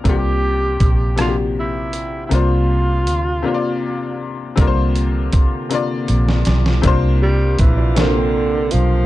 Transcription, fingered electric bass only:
0.06 C2
0.81 A#1
2.32 C2
3.08 D2
4.58 C2
6.10 A#1
6.47 B1
6.85 C2
7.60 A#1
8.74 B1

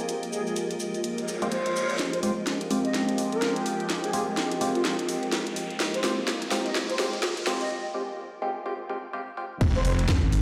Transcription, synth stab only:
Already playing: G#3 C4 F4 G4
1.42 G#3 C4 F4 G4
2.23 G#3 C4 F4 G4
2.71 G#3 C4 F4 G4
4.13 G#3 C4 F4 G4
4.61 G#3 C4 F4 G4
6.04 G#3 C4 F4 G4
6.51 G#3 C4 F4 G4
6.99 G#3 C4 F4 G4
7.47 G#3 C4 F4 G4
7.94 G#3 C4 F4 G4
8.42 G#3 C4 F4 G4
8.66 G#3 C4 F4 G4
8.90 G#3 C4 F4 G4
9.13 G#3 C4 F4 G4
9.37 G#3 C4 F4 G4

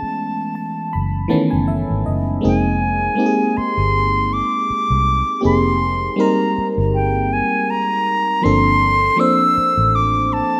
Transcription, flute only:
Already playing: A5
2.47 G#5
3.57 C6
4.33 D6
5.46 C6
6.21 A#5
6.95 G5
7.33 G#5
7.70 A#5
8.44 C6
9.20 E6
9.95 D6
10.33 A5

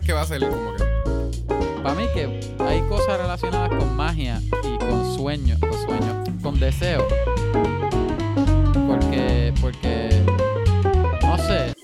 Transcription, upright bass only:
Already playing: D#2
0.51 A#1
0.78 A1
1.05 A#1
1.60 D#2
2.14 G#1
2.69 F1
2.97 F2
3.24 A#1
3.52 G#1
3.79 A1
4.34 G#1
4.89 B1
5.44 D#2
5.71 A1
5.98 G#1
6.54 C#2
6.81 B1
7.08 A#1
7.36 G#1
7.63 F#1
7.92 A#1
8.00 F#1
8.10 E1
8.18 G#1
8.45 F#1
8.74 B1
9.00 D#2
9.28 C#2
9.55 B1
9.83 D#2
10.11 F#2
10.39 G#2
10.65 F#2
10.93 E2
11.21 D#2
11.48 B1

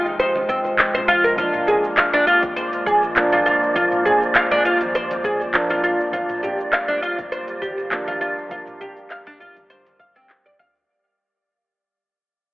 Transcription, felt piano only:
Already playing: A#3 D#4 G5
1.36 F3 A#3
1.40 D4
3.15 F3 A#3 D4
3.74 F3 A#3 D4
5.53 F3 A#3 D4
6.11 F3 A#3 D4
7.91 F3 A#3 D4
8.49 F3 A#3 D4

